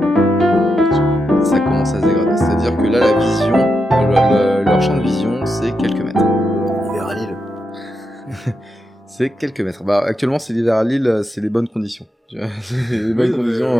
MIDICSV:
0, 0, Header, 1, 2, 480
1, 0, Start_track
1, 0, Tempo, 374766
1, 201, Time_signature, 4, 2, 24, 8
1, 15845, End_track
2, 0, Start_track
2, 0, Title_t, "Grand piano"
2, 0, Program_c, 0, 0
2, 0, Note_on_c, 0, 66, 73
2, 26, Note_on_c, 0, 62, 82
2, 146, Note_off_c, 0, 66, 0
2, 198, Note_on_c, 0, 64, 89
2, 200, Note_on_c, 0, 59, 73
2, 203, Note_off_c, 0, 62, 0
2, 203, Note_on_c, 0, 43, 78
2, 489, Note_off_c, 0, 64, 0
2, 514, Note_on_c, 0, 65, 102
2, 615, Note_off_c, 0, 59, 0
2, 617, Note_off_c, 0, 43, 0
2, 663, Note_on_c, 0, 53, 54
2, 668, Note_on_c, 0, 57, 45
2, 671, Note_on_c, 0, 55, 52
2, 674, Note_on_c, 0, 59, 49
2, 678, Note_on_c, 0, 64, 53
2, 959, Note_off_c, 0, 65, 0
2, 979, Note_off_c, 0, 64, 0
2, 998, Note_on_c, 0, 64, 100
2, 1000, Note_off_c, 0, 53, 0
2, 1002, Note_off_c, 0, 57, 0
2, 1004, Note_off_c, 0, 55, 0
2, 1005, Note_off_c, 0, 59, 0
2, 1160, Note_on_c, 0, 38, 77
2, 1441, Note_off_c, 0, 64, 0
2, 1575, Note_off_c, 0, 38, 0
2, 1640, Note_on_c, 0, 53, 54
2, 1645, Note_on_c, 0, 57, 48
2, 1646, Note_on_c, 0, 55, 48
2, 1650, Note_on_c, 0, 59, 45
2, 1652, Note_on_c, 0, 62, 88
2, 1653, Note_on_c, 0, 64, 59
2, 1936, Note_off_c, 0, 62, 0
2, 1947, Note_on_c, 0, 60, 88
2, 1968, Note_off_c, 0, 53, 0
2, 1971, Note_off_c, 0, 55, 0
2, 1971, Note_off_c, 0, 57, 0
2, 1973, Note_off_c, 0, 59, 0
2, 1975, Note_off_c, 0, 64, 0
2, 2119, Note_on_c, 0, 38, 74
2, 2395, Note_off_c, 0, 60, 0
2, 2534, Note_off_c, 0, 38, 0
2, 2595, Note_on_c, 0, 64, 85
2, 2601, Note_on_c, 0, 53, 51
2, 2603, Note_on_c, 0, 57, 47
2, 2604, Note_on_c, 0, 55, 47
2, 2605, Note_on_c, 0, 59, 51
2, 2886, Note_off_c, 0, 64, 0
2, 2899, Note_on_c, 0, 65, 75
2, 2912, Note_on_c, 0, 56, 56
2, 2928, Note_off_c, 0, 53, 0
2, 2929, Note_off_c, 0, 55, 0
2, 2929, Note_off_c, 0, 57, 0
2, 2930, Note_off_c, 0, 59, 0
2, 3078, Note_on_c, 0, 40, 81
2, 3493, Note_off_c, 0, 40, 0
2, 3507, Note_off_c, 0, 65, 0
2, 3536, Note_off_c, 0, 56, 0
2, 3555, Note_on_c, 0, 56, 47
2, 3558, Note_on_c, 0, 60, 49
2, 3562, Note_on_c, 0, 62, 47
2, 3565, Note_on_c, 0, 64, 54
2, 3857, Note_off_c, 0, 64, 0
2, 3860, Note_on_c, 0, 72, 103
2, 3876, Note_on_c, 0, 64, 66
2, 3877, Note_on_c, 0, 67, 62
2, 3885, Note_off_c, 0, 56, 0
2, 3886, Note_off_c, 0, 60, 0
2, 3888, Note_off_c, 0, 62, 0
2, 4047, Note_on_c, 0, 33, 71
2, 4310, Note_off_c, 0, 72, 0
2, 4359, Note_on_c, 0, 74, 80
2, 4457, Note_off_c, 0, 33, 0
2, 4514, Note_on_c, 0, 55, 51
2, 4518, Note_on_c, 0, 57, 43
2, 4520, Note_off_c, 0, 67, 0
2, 4527, Note_off_c, 0, 74, 0
2, 4528, Note_on_c, 0, 60, 56
2, 4532, Note_on_c, 0, 76, 83
2, 4540, Note_on_c, 0, 67, 63
2, 4542, Note_on_c, 0, 72, 63
2, 4781, Note_off_c, 0, 64, 0
2, 4844, Note_off_c, 0, 55, 0
2, 4846, Note_off_c, 0, 57, 0
2, 4851, Note_off_c, 0, 60, 0
2, 4998, Note_off_c, 0, 72, 0
2, 4998, Note_on_c, 0, 28, 74
2, 5002, Note_off_c, 0, 76, 0
2, 5004, Note_on_c, 0, 81, 91
2, 5017, Note_on_c, 0, 72, 64
2, 5021, Note_on_c, 0, 76, 69
2, 5074, Note_off_c, 0, 81, 0
2, 5321, Note_off_c, 0, 76, 0
2, 5325, Note_off_c, 0, 72, 0
2, 5330, Note_on_c, 0, 79, 102
2, 5340, Note_on_c, 0, 76, 65
2, 5344, Note_on_c, 0, 72, 71
2, 5412, Note_off_c, 0, 28, 0
2, 5437, Note_off_c, 0, 67, 0
2, 5484, Note_on_c, 0, 55, 51
2, 5489, Note_on_c, 0, 57, 49
2, 5494, Note_on_c, 0, 60, 54
2, 5766, Note_off_c, 0, 79, 0
2, 5809, Note_off_c, 0, 55, 0
2, 5811, Note_off_c, 0, 57, 0
2, 5814, Note_off_c, 0, 60, 0
2, 5928, Note_off_c, 0, 76, 0
2, 5931, Note_off_c, 0, 72, 0
2, 5967, Note_on_c, 0, 54, 73
2, 5968, Note_on_c, 0, 38, 71
2, 5975, Note_on_c, 0, 72, 60
2, 5976, Note_on_c, 0, 78, 86
2, 5979, Note_on_c, 0, 69, 59
2, 6378, Note_off_c, 0, 38, 0
2, 6378, Note_off_c, 0, 54, 0
2, 6450, Note_on_c, 0, 54, 51
2, 6453, Note_on_c, 0, 60, 45
2, 6459, Note_on_c, 0, 62, 51
2, 6772, Note_off_c, 0, 54, 0
2, 6773, Note_off_c, 0, 60, 0
2, 6776, Note_off_c, 0, 62, 0
2, 6932, Note_on_c, 0, 33, 69
2, 7340, Note_off_c, 0, 33, 0
2, 7355, Note_off_c, 0, 72, 0
2, 7356, Note_off_c, 0, 78, 0
2, 7357, Note_off_c, 0, 69, 0
2, 7407, Note_on_c, 0, 54, 50
2, 7412, Note_on_c, 0, 60, 43
2, 7422, Note_on_c, 0, 62, 55
2, 7731, Note_off_c, 0, 54, 0
2, 7733, Note_off_c, 0, 60, 0
2, 7738, Note_off_c, 0, 62, 0
2, 7872, Note_on_c, 0, 43, 62
2, 7882, Note_on_c, 0, 53, 58
2, 7888, Note_on_c, 0, 57, 62
2, 7888, Note_on_c, 0, 79, 75
2, 7906, Note_on_c, 0, 59, 60
2, 7909, Note_on_c, 0, 64, 69
2, 8372, Note_on_c, 0, 67, 40
2, 8469, Note_on_c, 0, 71, 41
2, 8576, Note_on_c, 0, 76, 40
2, 8673, Note_off_c, 0, 79, 0
2, 8692, Note_on_c, 0, 79, 36
2, 8822, Note_on_c, 0, 83, 35
2, 8959, Note_on_c, 0, 88, 33
2, 9108, Note_on_c, 0, 91, 31
2, 13556, Note_off_c, 0, 43, 0
2, 13566, Note_off_c, 0, 53, 0
2, 13573, Note_off_c, 0, 57, 0
2, 13590, Note_off_c, 0, 59, 0
2, 13594, Note_off_c, 0, 64, 0
2, 13598, Note_off_c, 0, 67, 0
2, 13646, Note_off_c, 0, 71, 0
2, 13700, Note_off_c, 0, 76, 0
2, 13758, Note_off_c, 0, 79, 0
2, 13823, Note_off_c, 0, 83, 0
2, 13891, Note_off_c, 0, 88, 0
2, 13966, Note_off_c, 0, 91, 0
2, 15845, End_track
0, 0, End_of_file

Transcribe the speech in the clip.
Ah ouais, effectivement. ça commence à se dégrader. C'est-à-dire que là, la vision, le- le- leur champ de vision, c'est quelques mètres. En hiver à Lille. c'est quelques mètres. Bah, actuellement, c'est l'hiver à Lille, c'est les bonnes conditions. Les bonnes Oui, conditions.